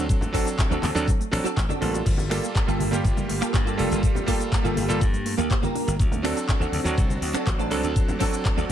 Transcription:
Already playing: F#3 C4 D4 A4
0.09 F#3, kick, closed hi-hat, shaker
0.21 A3, closed hi-hat, low conga, shaker
0.32 F#3 C4 D4 F#4 A4, kick, open hi-hat
0.46 D4, closed hi-hat, shaker
0.58 A3, muted clean electric guitar stroke, kick, clap, closed hi-hat, shaker
0.70 D2 C4 D4 F#4 A4, closed hi-hat, shaker
0.82 D2 C4, clap, open hi-hat, high conga, low conga
0.95 D2 F#3 C4 D4 A4, closed hi-hat, shaker
1.07 F#3, kick, closed hi-hat, shaker
1.20 A3, closed hi-hat, shaker
1.31 A1 F#3 C4 D4 A4, finger snap, open hi-hat
1.44 C4 D4 F#4 A4, muted slap bass stroke, closed hi-hat, shaker
1.56 A1 C4, kick, clap, closed hi-hat, shaker
1.69 C4 D4 F#4 A4, closed hi-hat, high conga, shaker
1.81 A1 G3 A#3 C4 F4 A4, open hi-hat, high conga
1.93 F#4, closed hi-hat, shaker
2.05 G1 F3 A#3 G4 F5 A5, kick, closed hi-hat, crash, shaker
2.18 G3, closed hi-hat, low conga, shaker
2.29 G3 A3 A#3 F4 G4 A4, finger snap, open hi-hat
2.43 A#3, closed hi-hat, shaker
2.55 G3, muted clean electric guitar stroke, kick, clap, closed hi-hat, shaker
2.67 G1 A#3 F4 G4 A4, closed hi-hat, shaker
2.79 G1 A3, open hi-hat, high conga
2.91 G1 G3 A#3 F4 G4, closed hi-hat, shaker
3.04 F1 F3, kick, closed hi-hat, shaker
3.16 G3, closed hi-hat, high conga, shaker
3.28 G1 A3, open hi-hat
3.41 A#3 F4 G4 A4, finger snap, closed hi-hat, shaker
3.53 G2 F3, kick, clap, closed hi-hat, shaker
3.65 G3 A#3 F4 G4 A4, closed hi-hat, shaker
3.77 F1 G3 A#3 D4 F4 A4, open hi-hat
3.90 G1 A#3, closed hi-hat, shaker
4.03 F3, kick, closed hi-hat, shaker
4.15 G3, closed hi-hat, low conga, shaker
4.26 G3 A3 A#3 F4 G4 A4, kick, open hi-hat
4.40 A#3, closed hi-hat, shaker
4.51 G3, muted clean electric guitar stroke, kick, clap, closed hi-hat, shaker
4.64 G1 A#3 F4 G4 A4, closed hi-hat, shaker
4.76 G1 A3, open hi-hat, high conga
4.88 G1 G3 A#3 F4 A4, closed hi-hat, shaker
5.00 G2 F3, kick, closed hi-hat, shaker
5.13 G3, closed hi-hat, shaker
5.25 A3, open hi-hat
5.37 D2 A#3 F4 G4 A4, closed hi-hat, shaker
5.50 F3, kick, clap, closed hi-hat, shaker
5.62 G3 A#3 F4 G4 A#4, closed hi-hat, high conga, shaker
5.75 D4, open hi-hat, high conga
5.87 G1 A#3, closed hi-hat, shaker
5.99 D2 F#3 F#4 C5 D5 A5, kick, closed hi-hat, shaker
6.12 A3, closed hi-hat, low conga, shaker
6.23 F#3 C4 D4 F#4 A4, finger snap, open hi-hat
6.36 D4, closed hi-hat, shaker
6.49 A3, kick, clap, closed hi-hat, shaker
6.60 D2 C4 D4 F#4 A4, closed hi-hat, shaker
6.72 D2 C4, open hi-hat, high conga
6.84 D2 F#3 C4 D4 F#4, closed hi-hat, shaker
6.98 C2 F#3, kick, closed hi-hat, shaker
7.10 A3, closed hi-hat, high conga, shaker
7.22 D2 C4, open hi-hat
7.33 C4 D4 F#4 A4, finger snap, muted slap bass stroke, closed hi-hat, shaker
7.47 A1 F#3, kick, clap, closed hi-hat, shaker
7.58 A3 C4 D4 F#4 A4, closed hi-hat, shaker
7.70 C2 F#3 C4 D4 F#4 A4, open hi-hat
7.83 D2 D4, closed hi-hat, shaker
7.96 F#3, kick, closed hi-hat, shaker
8.08 A3, closed hi-hat, low conga, shaker
8.19 F#3 C4 D4 F#4 A4, kick, open hi-hat
8.33 D4, closed hi-hat, shaker
8.44 A3, muted clean electric guitar stroke, kick, clap, closed hi-hat, shaker
8.57 D2 C4 D4 F#4 A4, closed hi-hat, shaker

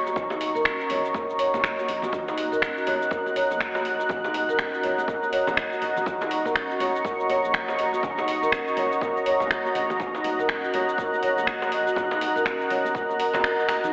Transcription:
Already playing: A#1 F#4 D#5 A#5 C#6
0.06 F#4, djembe tone, cabasa
0.16 kick, high conga, low conga, cabasa
0.30 D#4, djembe slap, djembe tone, cabasa
0.41 D#1, open hi-hat
0.55 A#4, mid tom, cabasa
0.65 finger snap, kick, djembe tone, cabasa
0.80 F#4, cabasa
0.90 C#2 C#5, open hi-hat, djembe tone, high conga
1.05 cabasa
1.14 A#4, kick, djembe tone, low conga, cabasa
1.29 D#1, cabasa
1.39 F#1 C#5, open hi-hat
1.54 D#2 A#3, djembe tone, low conga, cabasa
1.64 finger snap, kick, cabasa
1.78 F#4, djembe tone, cabasa
1.88 A#1, mid tom, open hi-hat
2.02 F#4, high conga, djembe tone, cabasa
2.12 D#1 F#6, kick, high conga, low conga, cabasa
2.27 D#4, djembe slap, cabasa
2.38 D#1, open hi-hat, djembe tone
2.52 A#4, mid tom, cabasa
2.62 finger snap, kick, djembe tone, cabasa
2.77 F#4, cabasa
2.87 C#2 C#5, open hi-hat, djembe tone, high conga
3.02 cabasa
3.11 A#4, kick, low conga, cabasa
3.26 djembe tone, cabasa
3.36 D#1 C#5, mid tom, open hi-hat
3.50 A#1 A#3, djembe tone, cabasa
3.60 finger snap, kick, cabasa
3.75 F#4, djembe slap, djembe tone, cabasa
3.85 open hi-hat
4.00 F#4, cabasa
4.09 kick, high conga, djembe tone, low conga, cabasa
4.24 D#4, djembe slap, cabasa
4.34 D#1, open hi-hat, djembe tone
4.49 A#4, mid tom, cabasa
4.59 C#4, finger snap, kick, djembe tone, cabasa
4.74 F#4, cabasa
4.83 C#2 C#5, open hi-hat, high conga
4.98 djembe tone, cabasa
5.08 A#4, kick, mid tom, low conga, cabasa
5.23 djembe tone, cabasa
5.33 C#5, open hi-hat
5.47 A#1 A#3, high conga, djembe tone, low conga, cabasa
5.57 finger snap, kick, cabasa
5.72 F#4, cabasa
5.82 mid tom, open hi-hat, djembe tone
5.97 F#4, high conga, cabasa
6.06 D#1 C#6, kick, high conga, low conga, cabasa
6.21 D#4, djembe slap, djembe tone, cabasa
6.31 D#1, open hi-hat
6.45 A#4, mid tom, djembe tone, cabasa
6.55 finger snap, kick, cabasa
6.70 F#4, cabasa
6.80 C#2 C#5, open hi-hat, djembe tone, high conga
6.96 cabasa
7.05 A#4, kick, djembe tone, low conga, cabasa
7.20 cabasa
7.29 D#1 C#5, mid tom, open hi-hat, djembe tone
7.44 A#1 A#3, cabasa
7.54 finger snap, kick, cabasa
7.68 F#4, djembe slap, djembe tone, cabasa
7.79 D#5, open hi-hat
7.93 F#4, djembe tone, cabasa
8.03 kick, high conga, low conga, cabasa
8.18 D#4, djembe slap, djembe tone, cabasa
8.28 D#1, open hi-hat
8.42 A#4, mid tom, cabasa
8.52 finger snap, kick, djembe tone, cabasa
8.67 F#4, cabasa
8.76 C#2 C#5, open hi-hat, djembe tone, high conga
8.92 cabasa
9.01 A#4, kick, djembe tone, low conga, cabasa
9.16 D#1, cabasa
9.26 F#1 C#5, open hi-hat
9.40 D#2 A#3, djembe tone, low conga, cabasa
9.51 finger snap, kick, cabasa
9.65 F#4, djembe tone, cabasa
9.75 A#1 D#5, mid tom, open hi-hat
9.90 F#4, djembe tone, high conga, cabasa
10.00 D#1 F#6, kick, high conga, low conga, cabasa
10.14 D#4, djembe slap, cabasa
10.24 D#1, open hi-hat, djembe tone
10.39 A#4, mid tom, cabasa
10.49 finger snap, kick, djembe tone, cabasa
10.64 F#4, cabasa
10.73 C#2 C#5, open hi-hat, djembe tone, high conga
10.89 cabasa
10.98 A#4, kick, low conga, cabasa
11.13 djembe tone, cabasa
11.23 D#1 C#5, mid tom, open hi-hat
11.37 A#1 A#3, djembe tone, cabasa
11.47 finger snap, kick, cabasa
11.62 F#4, djembe slap, djembe tone, cabasa
11.72 D#5, open hi-hat
11.87 F#4, cabasa
11.96 kick, djembe tone, high conga, low conga, cabasa
12.11 D#4, djembe slap, cabasa
12.21 D#1, open hi-hat, djembe tone
12.36 A#4, mid tom, cabasa
12.45 C#4, finger snap, kick, djembe tone, cabasa
12.60 F#4, cabasa
12.70 C#2 C#5, open hi-hat, high conga
12.85 djembe tone, cabasa
12.95 A#4, kick, mid tom, low conga, cabasa
13.09 djembe tone, cabasa
13.20 A#4, open hi-hat
13.34 A#1 F#4, djembe slap, djembe tone, high conga, low conga, cabasa
13.44 A#4, finger snap, cabasa
13.59 D#5, cabasa
13.68 finger snap, mid tom, open hi-hat, djembe tone
13.84 D#4, high conga, cabasa

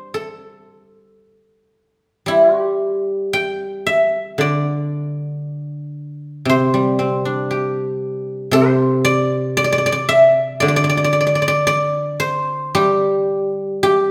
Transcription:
Already playing: G3 D4 C5 D5
0.14 A4
2.26 G3 E4
2.60 G4
3.33 G5
3.87 E5
4.38 D3 D5
6.45 C3
6.49 C5
6.74 G3
6.99 C4
7.25 D4
7.51 G4
8.51 C3 C5
9.05 D5
9.57 D5
9.64 D5
9.72 D5
9.78 D5
9.86 D5
9.92 D5
10.09 E5
10.60 D3 D5
10.68 D5
10.76 D5
10.84 D5
10.89 D5
10.97 D5
11.04 D5
11.13 D5
11.21 D5
11.27 D5
11.35 D5
11.42 D5
11.48 D5
11.67 D5
12.20 C5
12.75 G3 G4
13.83 G4

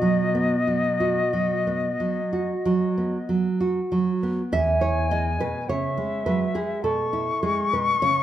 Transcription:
Already playing: B2 F#4 D#5
0.02 F#3
0.35 B3
0.67 F#3
1.00 F#4
1.33 F#3
1.67 B3
2.00 F#3
2.33 F#4
2.65 F#3
2.98 B3
3.29 F#3
3.60 F#4
3.92 F#3
4.23 B3
4.52 E2 E5 G#5
4.81 E4 C#5
5.11 G#3 D#5
5.40 B2 B4
5.69 C#3 C#5 E5
5.97 G#3
6.26 F#3 B4
6.55 G#3 G#4
6.83 B2 A4 C#6
7.13 E4
7.43 G#3 G#4
7.73 B2 B4
8.02 C#3 C#5

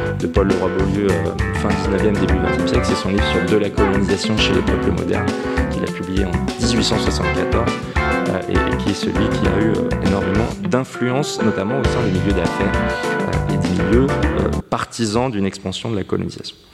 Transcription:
Already playing: G1 B4
0.06 muted clean electric guitar stroke, closed hi-hat
0.20 B3, closed hi-hat
0.36 B1, kick, closed hi-hat
0.50 A3 F4 A4 B4, snare
0.66 F4 A4 B4, muted slap bass stroke, muted clean electric guitar stroke
0.79 G1 F3 A3 B3, kick, open hi-hat
0.94 G3, closed hi-hat
1.09 G2 F3 G4, closed hi-hat
1.25 closed hi-hat
1.39 G2 A4, muted clean electric guitar stroke, kick, closed hi-hat
1.55 D2 F3, closed hi-hat
1.69 D2, snare
1.84 G3 F4 A4 B4, kick, closed hi-hat
1.98 B1, muted clean electric guitar stroke, closed hi-hat
2.14 C2 A3 F4 A4 B4, snare, closed hi-hat
2.28 D2 C3 E3 F#3 B3 D4 F#4, kick, closed hi-hat
2.45 C4 F#4 A4 C5, muted clean electric guitar stroke
2.57 C4 F#4 A4 C5, closed hi-hat
2.74 F#2 D4 A4 B4 C5 D5, kick, closed hi-hat
2.89 A3 D4 A4 B4 D5, snare
3.03 muted slap bass stroke, muted clean electric guitar stroke, closed hi-hat
3.18 D2 C4 F#4 A4 C5, kick, closed hi-hat
3.33 F#3 C4 F#4 B4, closed hi-hat
3.48 C3 E3 F3 F#3 B3, closed hi-hat
3.64 closed hi-hat
3.77 A3 C4 E4 F#4 A4 B4, muted slap bass stroke, muted clean electric guitar stroke, kick, closed hi-hat
3.94 C2 F#3, closed hi-hat
4.08 A4, snare
4.23 A3 C5, closed hi-hat
4.37 A1 C4 F#4 A4 B4, muted clean electric guitar stroke, kick, closed hi-hat
4.53 C2 A3, closed hi-hat
4.67 D2 C3 E3 F#3 B3 C4 D4 F#4 B4, kick, closed hi-hat
4.84 muted clean electric guitar stroke, closed hi-hat
4.98 C4, closed hi-hat
5.13 F#2 G#4, closed hi-hat
5.27 A3 C4 F#4 B4, snare
5.43 C4 F#4 B4, muted clean electric guitar stroke, muted slap bass stroke, closed hi-hat
5.57 D2 C3 E3 F#3 B3 C5, kick, closed hi-hat
5.73 F#3, closed hi-hat
5.87 F3 A4, closed hi-hat
6.03 closed hi-hat
6.17 F#4, muted slap bass stroke, muted clean electric guitar stroke, kick, closed hi-hat
6.33 C2 F#3, closed hi-hat
6.48 snare
6.62 A3 C4 F#4 B4, kick, closed hi-hat
6.76 A1, muted clean electric guitar stroke, closed hi-hat
6.92 C2 A3 C4 F#4 B4, snare, closed hi-hat
7.06 D2 C3 E3 F#3 B3 D4, kick, closed hi-hat
7.22 C4 F#4 A4 C5, muted clean electric guitar stroke, closed hi-hat
7.35 C4 F#4 C5, closed hi-hat
7.52 F#2 D4 A4 B4 D5, kick, closed hi-hat
7.65 A3 D4 A4 B4 D5, snare
7.82 muted slap bass stroke, muted clean electric guitar stroke, closed hi-hat
7.95 D2 C4 F4 F#4 A4 C5, kick, closed hi-hat
8.10 F#3 C4 F#4 B4, closed hi-hat
8.26 F3, closed hi-hat
8.42 closed hi-hat
8.54 A3 C4 E4 F#4 A4 B4, muted slap bass stroke, muted clean electric guitar stroke, kick, closed hi-hat
8.72 C2 F#3, closed hi-hat
8.87 snare
9.03 A3
9.14 A1 C4 F#4 B4 C5, muted clean electric guitar stroke, kick, closed hi-hat
9.31 F#1 A3, snare, closed hi-hat
9.43 G1 F3 G3 A3 B3 F4 A4 B4, kick, closed hi-hat
9.61 muted clean electric guitar stroke, closed hi-hat
9.75 B3, closed hi-hat
9.91 B1, kick, closed hi-hat
10.05 A3 F4 A4 B4, snare
10.21 F4 A4 B4, muted slap bass stroke, muted clean electric guitar stroke, closed hi-hat
10.35 A1, kick, open hi-hat
10.51 G3, closed hi-hat
10.65 F3
10.95 F4, muted clean electric guitar stroke
11.11 G3
11.23 G4
11.38 A3 F4 A4 B4
11.55 muted clean electric guitar stroke
11.69 A3 F4 A4 B4
11.83 G1 D3 F3 G3 A3 B3 D4 F4 A4 B4, kick, crash
12.01 muted clean electric guitar stroke, closed hi-hat
12.15 F3, closed hi-hat
12.30 kick, closed hi-hat
12.44 D3 F3 A3 D4, muted slap bass stroke, muted clean electric guitar stroke, snare
12.59 B1 G3, closed hi-hat
12.73 A3 F4 A4 D5, kick, closed hi-hat
12.90 closed hi-hat
13.03 D3 F3 A3 B3 F4 A4 B4, closed hi-hat
13.20 G3, closed hi-hat
13.33 G1, muted clean electric guitar stroke, kick, closed hi-hat
13.49 D3 F3 G3 A3 B3, closed hi-hat
13.65 snare
13.78 A1 F4 A4 B4, closed hi-hat
13.93 B1 F3, kick, closed hi-hat
14.08 C2 D3 F3 A3 D4 F4 A4 B4, snare, closed hi-hat
14.23 D2 D4 E4 F#4 C5, kick, closed hi-hat
14.39 muted clean electric guitar stroke, closed hi-hat
14.53 E3 F#3 A3 C4, closed hi-hat

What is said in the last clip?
de Paul Leroy-Beaulieu, euh, fin 19e, début 20e siècle, c'est son livre sur de la colonisation chez les peuples modernes, qu'il a publié en 1874, et, qui est celui qui a eu énormément d'influence, notamment au sein des milieux d'affaires et des milieux partisans d'une expansion de la colonisation.